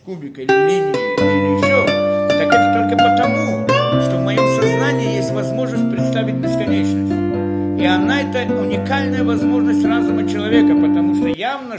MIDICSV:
0, 0, Header, 1, 3, 480
1, 0, Start_track
1, 0, Tempo, 684151
1, 831, Time_signature, 4, 2, 24, 8
1, 7955, End_track
2, 0, Start_track
2, 0, Title_t, "Resonator guitar played with a steel bar"
2, 0, Program_c, 0, 25
2, 343, Note_on_c, 0, 67, 71
2, 644, Note_off_c, 0, 67, 0
2, 659, Note_on_c, 0, 71, 74
2, 816, Note_off_c, 0, 71, 0
2, 825, Note_on_c, 0, 71, 83
2, 1137, Note_off_c, 0, 71, 0
2, 1140, Note_on_c, 0, 73, 80
2, 1311, Note_off_c, 0, 73, 0
2, 1314, Note_on_c, 0, 74, 88
2, 1603, Note_off_c, 0, 74, 0
2, 1611, Note_on_c, 0, 74, 78
2, 1768, Note_on_c, 0, 77, 97
2, 1787, Note_off_c, 0, 74, 0
2, 2086, Note_off_c, 0, 77, 0
2, 2095, Note_on_c, 0, 77, 83
2, 2268, Note_on_c, 0, 73, 76
2, 2273, Note_off_c, 0, 77, 0
2, 2560, Note_off_c, 0, 73, 0
2, 2587, Note_on_c, 0, 74, 85
2, 3066, Note_off_c, 0, 74, 0
2, 3069, Note_on_c, 0, 72, 74
2, 3223, Note_off_c, 0, 72, 0
2, 3241, Note_on_c, 0, 70, 65
2, 3689, Note_off_c, 0, 70, 0
2, 7955, End_track
3, 0, Start_track
3, 0, Title_t, "Steel-string acoustic guitar"
3, 0, Program_c, 1, 25
3, 840, Note_on_c, 1, 43, 75
3, 845, Note_on_c, 1, 62, 57
3, 1149, Note_on_c, 1, 65, 62
3, 1302, Note_off_c, 1, 43, 0
3, 1310, Note_on_c, 1, 43, 55
3, 1618, Note_off_c, 1, 62, 0
3, 1627, Note_on_c, 1, 62, 51
3, 1785, Note_off_c, 1, 43, 0
3, 1794, Note_on_c, 1, 43, 61
3, 2107, Note_on_c, 1, 59, 51
3, 2273, Note_off_c, 1, 43, 0
3, 2277, Note_on_c, 1, 45, 52
3, 2572, Note_off_c, 1, 45, 0
3, 2575, Note_on_c, 1, 47, 62
3, 2734, Note_off_c, 1, 59, 0
3, 2734, Note_off_c, 1, 62, 0
3, 2735, Note_off_c, 1, 65, 0
3, 2745, Note_off_c, 1, 47, 0
3, 2748, Note_on_c, 1, 48, 70
3, 2752, Note_on_c, 1, 64, 55
3, 3065, Note_on_c, 1, 67, 57
3, 3226, Note_off_c, 1, 48, 0
3, 3234, Note_on_c, 1, 48, 64
3, 3538, Note_off_c, 1, 64, 0
3, 3546, Note_on_c, 1, 64, 50
3, 3697, Note_off_c, 1, 48, 0
3, 3705, Note_on_c, 1, 48, 57
3, 4033, Note_on_c, 1, 58, 53
3, 4182, Note_off_c, 1, 48, 0
3, 4190, Note_on_c, 1, 48, 60
3, 4503, Note_off_c, 1, 64, 0
3, 4512, Note_on_c, 1, 64, 56
3, 4651, Note_off_c, 1, 48, 0
3, 4656, Note_off_c, 1, 64, 0
3, 4657, Note_off_c, 1, 58, 0
3, 4677, Note_on_c, 1, 43, 74
3, 4680, Note_on_c, 1, 62, 58
3, 4981, Note_off_c, 1, 67, 0
3, 4984, Note_on_c, 1, 65, 57
3, 5143, Note_off_c, 1, 43, 0
3, 5146, Note_on_c, 1, 43, 65
3, 5464, Note_off_c, 1, 62, 0
3, 5467, Note_on_c, 1, 62, 56
3, 5631, Note_off_c, 1, 43, 0
3, 5634, Note_on_c, 1, 43, 63
3, 5953, Note_on_c, 1, 59, 56
3, 6110, Note_off_c, 1, 43, 0
3, 6119, Note_on_c, 1, 43, 65
3, 6424, Note_off_c, 1, 62, 0
3, 6436, Note_on_c, 1, 62, 59
3, 6570, Note_off_c, 1, 65, 0
3, 6575, Note_off_c, 1, 59, 0
3, 6577, Note_off_c, 1, 62, 0
3, 6594, Note_off_c, 1, 43, 0
3, 6601, Note_on_c, 1, 43, 72
3, 6605, Note_on_c, 1, 62, 62
3, 6907, Note_on_c, 1, 65, 60
3, 7067, Note_off_c, 1, 43, 0
3, 7075, Note_on_c, 1, 43, 58
3, 7377, Note_off_c, 1, 62, 0
3, 7386, Note_on_c, 1, 62, 56
3, 7544, Note_off_c, 1, 43, 0
3, 7553, Note_on_c, 1, 43, 64
3, 7867, Note_on_c, 1, 59, 51
3, 7955, Note_off_c, 1, 43, 0
3, 7955, Note_off_c, 1, 59, 0
3, 7955, Note_off_c, 1, 62, 0
3, 7955, Note_off_c, 1, 65, 0
3, 7955, End_track
0, 0, End_of_file